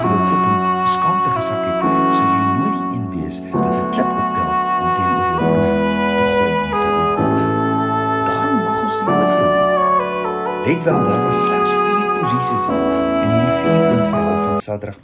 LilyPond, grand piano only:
\new Staff \with { instrumentName = "Grand piano" } { \clef bass \time 4/4 \key a \major \tempo 4 = 67 fis,2 <e a cis'>2 | <d, fis a b>2 <e, e gis b>2 | <a,, e a cis'>2 <d, fis a d'>2 | <d, fis b d'>2 <e, e a cis'>4 <e, e gis b>4 | }